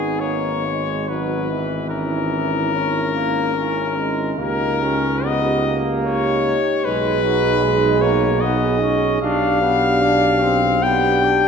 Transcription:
Already playing: G#1 B3 D#4 G#4
0.20 A#3 C#5
0.65 G#3
1.08 F#3 B3 D#4 B4
1.51 E3
1.90 C#4 E4 A#4
2.74 C#4
3.14 A#3
3.55 C#4 E4
3.97 G#3
4.38 C#2 A#3 D#4 G4 A#4
4.81 C#4
5.25 B3 D#4 G4 D#5
5.67 A#3
6.06 D#4 G4 C#5
6.85 B1 G#3 D#4 G#4 B4
7.25 F#3
7.63 G#3
8.02 A#3 C#5
8.41 B3 D#4 G#4 D#5
8.81 C#4
9.22 B1 D4 G4 F5
9.62 B3
10.02 D4
10.42 C4
10.81 B3 D4 G4 G5
11.23 D4

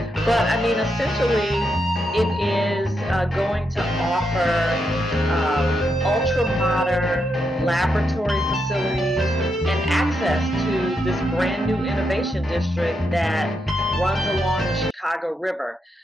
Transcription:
0.14 G#1 C5 F5, muted overdriven electric guitar stroke
0.27 A#2 F3 G#3 D4
0.39 A#1 C#5 F5
0.61 A#2 F3 G#3 C#4 C#5 F5
0.82 A#1 D#5 G#5, muted overdriven electric guitar stroke
1.05 C#2 A#2 F3 G#3 C#4 D#5 G#5
1.30 D#5 G#5
1.50 C#2
1.54 A#5
1.62 A#2 F3 G#3 C#4
1.74 F2, muted overdriven electric guitar stroke
1.96 A#2 F3 G#3 C#4
2.17 F2
2.30 muted overdriven electric guitar stroke
2.41 G#2 A#2 F3 G#3 C#4
2.85 G#2, muted overdriven electric guitar stroke
2.97 A#2 F3 G#3 C#4
3.08 F1
3.31 F2 D#3 A3 C4
3.52 F1, muted overdriven electric guitar stroke
3.76 A1 F2 D#3 A3 C4 C5 F5
4.00 C5 F5
4.20 A1 C5 F5
4.32 F2 D#3 A3 C4
4.44 A1 C5 D#5, muted overdriven electric guitar stroke
4.65 F2 D#3 A3 C4 C5
4.70 D#5
4.88 A1 C5 D#5
5.00 muted overdriven electric guitar stroke
5.12 D#2 F2 D#3 A3 C4 G#4 C5
5.36 G#4 C5
5.56 D#2 G#4 C5, muted overdriven electric guitar stroke
5.68 F2 D#3 A3 C4
5.81 F1 C5
6.01 F2 D#3 A3 C4
6.23 F1, muted overdriven electric guitar stroke
6.46 A1 F2 D#3 A3 C4
6.91 A1
7.03 F2 D#3 A3 C4
7.14 C2, muted overdriven electric guitar stroke
7.34 F2 D#3 A3 C4
7.59 C2
7.68 muted overdriven electric guitar stroke
7.81 D#2 F2 D#3 A3 C4
8.25 D2, muted overdriven electric guitar stroke
8.30 C6
8.37 F2 D#3 A3 C4
8.49 C2
8.54 A5
8.72 C3 G3 A#3 E4 G5
8.94 C2, muted overdriven electric guitar stroke
8.98 D5
9.16 E2 C3 G3 A#3 E4 C5
9.41 A4
9.61 E2
9.66 G4
9.73 C3 G3 A#3 E4
9.84 E2 D4, muted overdriven electric guitar stroke
10.07 C3 G3 A#3 E4
10.12 C4
10.28 E2
10.33 C4
10.41 muted overdriven electric guitar stroke
10.53 A#1 C3 G3 A#3 E4
10.97 A1, muted overdriven electric guitar stroke
11.08 C3 G3 A#3 E4
11.21 A#1
11.41 A#2 F3 G#3 D4
11.64 A#1, muted overdriven electric guitar stroke
11.88 D2 A#2 F3 G#3 D4
12.33 D2
12.44 A#2 F3 G#3 D4
12.56 F2, muted overdriven electric guitar stroke
12.77 A#2 F3 G#3 D4
12.99 F2
13.12 muted overdriven electric guitar stroke
13.22 G#2 A#2 F3 G#3 D4
13.66 G1 C6, muted overdriven electric guitar stroke
13.79 A#2 F3 G#3 D4
13.91 F1 A5
14.12 F2 D#3 A3 C4 G5
14.35 F1 D5, muted overdriven electric guitar stroke
14.58 A1 F2 D#3 A3 C4 C5
14.83 A4

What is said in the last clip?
But I mean, essentially, it is uh, going to offer um, ultra modern laboratory facilities and access to this brand new innovation district that runs along the Chicago River.